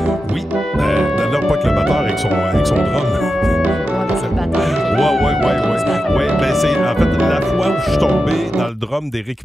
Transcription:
0.05 G3 E4, davul high
0.29 E2, davul high
0.50 G3 E4 B4, davul high
0.64 davul high
0.74 D2 C#5, davul low
0.86 davul high
0.96 F#3 D4, davul high
1.07 davul high
1.18 A1, davul high
1.31 davul high
1.40 F#3 D4 D5, davul high
1.54 davul high
1.63 D2 E5, davul low
1.76 davul high
1.86 F#3 D4 F#5, davul high
2.08 A1, davul high
2.29 F#3 D4 E5, davul high
2.43 davul high
2.53 D2 D5, davul low
2.65 davul high
2.74 F#3 D4 E5, davul high
2.98 B1 D5, davul high
3.19 F#3 D4 C#5
3.33 davul high
3.42 E2, davul low
3.54 davul high
3.64 G3 E4 B4, davul high
3.86 B1 A4, davul high
4.08 G3 E4, davul high
4.22 davul high
4.31 E2, davul low
4.44 davul high
4.52 G3 E4 D5, davul high
4.72 E5
4.76 B1, davul high
4.88 davul high
4.95 C#2 G3 E4 G5, davul high
5.10 davul high
5.18 D2 F#5, davul low
5.32 davul high
5.40 F#3 D4 E5, davul high
5.64 A1, davul high
5.84 F#3 D4, davul high
5.99 davul high
6.06 D2 D5, davul low
6.15 C#5 D5
6.20 davul high
6.26 D4 E5, davul high
6.30 F#3
6.50 D#2 D5, davul high
6.74 F#3 D4 C#5, davul high
6.87 davul high
6.95 E2 B4, davul low
7.11 davul high
7.19 G3 E4 C#5, davul high
7.42 B1 D5, davul high
7.63 G3 E4 E5, davul high
7.76 davul high
7.87 D2 D5, davul low
8.09 F#3 D4, davul high
8.30 A1, davul high
8.44 davul high
8.53 F#3 D4, davul high

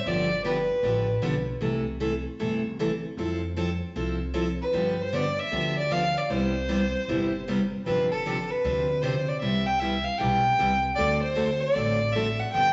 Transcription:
0.06 G1 D3 F3 B3 D4 G4 D5
0.44 D3 F3 B3 D4 G4 B4
0.83 A1 D3 F3 B3 D4 G4
1.22 B1 D3 F3 B3 D4 G4
1.61 C2 C3 E3 A3 E4 A4
2.00 C3 E3 A3 E4 A4
2.39 G1 C3 E3 A3 E4 A4
2.79 C3 E3 A3 E4 A4
3.17 F2 F3 C4 E4 A4
3.57 F3 C4 E4 A4
3.96 C2 F3 C4 E4 A4
4.34 F3 C4 E4 A4
4.62 B4
4.73 G2 D3 F3 B3 D4 G4
5.02 C5
5.13 D3 F3 B3 D4 G4 D5
5.39 E5
5.51 D2 D3 F3 B3 D4 G4
5.78 D5
5.91 D3 F3 B3 D4 G4 F5
6.18 D5
6.30 C2 C3 G3 B3 E4 G4 C5
6.68 C3 G3 B3 E4 G4
7.08 G1 C3 G3 B3 E4 G4
7.48 C3 G3 B3 E4 G4
7.86 G1 C3 F3 C4 D4 G4 B4
8.11 A4
8.26 C3 F3 C4 D4 G4
8.51 B4
8.64 D2 C3 F3 C4 D4 G4
9.02 C3 F3 C4 D4 G4 C5
9.29 D5
9.41 C2 C3 G3 B3 E4 G4 E5
9.66 G5
9.80 C3 G3 B3 E4 G4 E5
10.04 F5
10.19 B1 C3 G3 B3 E4 G4 G5
10.59 C2 C3 G3 B3 E4 G4
10.96 D2 D3 A3 C4 F#4 A4 D5
11.22 C5
11.35 D3 A3 C4 F#4 A4
11.60 D5
11.75 A1 D3 A3 C4 F#4 A4
12.13 D3 A3 C4 F#4 A4 E5
12.40 F#5
12.53 G1 D3 F3 B3 D4 G4 G5

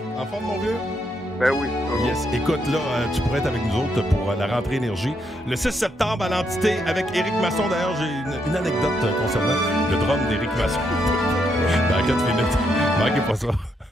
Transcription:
Already playing: A1 A2 A3 C#4
0.02 F#3 E4 F#4 E5
0.11 F#4 F#5
0.19 A3 A4
0.29 G#4 G#5
0.37 F#1 F#2 F#3 A3 C#4 F#4 A4 A5
0.57 A3 A4
0.74 F#3 A3 C#4 F#4 F#5
0.93 A3 A4
1.10 F#3 F#4
1.29 A3 A4
1.47 D2 F#3 A3 D4 F#4 G#4 G#5
1.66 A3 F#4 A4 F#5
1.84 F#3 F#4 B4 B5
2.03 A3 A4 A5
2.21 F#3 F#4 G#4 G#5
2.41 A3 F#4 A4 F#5
2.59 E1 E2 B3 E4 G#4 G#5
2.78 G#3 G#4 A4 A5
2.96 B3 E4 G#4 G#5
3.16 G#3 G#4
3.33 B3 E4 F#4 F#5
3.52 G#3 E4 G#4 E5
3.71 F#1 F#2 F#3 A3 C#4 F#4 F#5
3.90 A3 E4 F#4 E5
4.09 F#3 C#4 D4 D5
4.27 A3 C#4 F#4 C#5
4.46 D2 A3 B3 D4 F#4 B4
4.65 F#3 A3 F#4 A4
4.84 E1 E2 G#3 A3 B3 E4 A4
5.06 E3 G#3
5.24 G#3 B3 E4 G#4
5.44 B3
5.64 C#4
5.83 B3
6.01 A2
6.20 E2 E3 E4 E5
6.38 F#2 F#3 F#4 C#5 F#5
6.75 E2 E3 E4 E5
6.86 F#2 F#3 F#4 F#5
7.04 G#2 G#3 G#4 G#5
7.13 A2 A3 A4 E5 A5
7.51 E2 E3 E4 E5
7.88 G#5
8.25 D2 A3 F#4 A4 D5 F#5 F#6
8.44 F#3 A3 A5
8.62 F#2 F#3 B3 D4 A4 D5 B5
8.82 G#3
8.99 E2 A3 D4 B4 E5 A5
9.08 B3 B5
9.26 C#4 C#6
9.35 F#2 F#3 D4 A4 D5 D6
9.54 G#3
9.72 E2 A3 G#4 D5 A5
9.91 F#4
10.08 C#2 A3 F#4 A4 C#5
10.28 E4
10.45 D2 A3 B3 D4 A4 B4 F6
10.63 A3 C#5 A5
10.80 F2 B3 G#4 D5 B5
10.98 A4
11.16 F#2 A3 D4 A4 A5
11.27 B3 B5
11.46 C#4 C#6
11.54 E2 G#3 B3 E4 G#4 C#5 E6
11.74 G#3 A3 A5
11.91 D2 F#3 B3 B4 B5
12.11 E3
12.28 E2 G#3 B4 E5 G#5
12.39 A3 A5
12.58 B3 B5
12.65 F#2 F#3 A3 D4 A4 D5 A5 F#6
12.95 G#3 G#5
13.04 E2 F#3 A3 C#4 A4 C#5 F#5 E6

